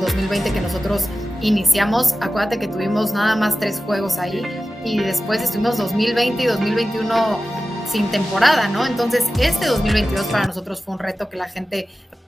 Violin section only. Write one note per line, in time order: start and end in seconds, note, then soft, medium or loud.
0.00 0.58 G4 medium
0.00 0.58 F5 medium
0.00 0.58 A#5 medium
0.62 4.95 D4 medium
0.62 4.95 C5 medium
0.62 9.31 F5 medium
4.98 9.31 G4 medium
4.98 9.31 A#5 medium
9.35 10.46 C5 medium
9.35 10.46 F5 medium
9.35 10.46 D6 medium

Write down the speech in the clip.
2020 que nosotros iniciamos, acuérdate que tuvimos nada más tres juegos ahí y después estuvimos 2020 y 2021 sin temporada, ¿no? Entonces, este 2022 para nosotros fue un reto que la gente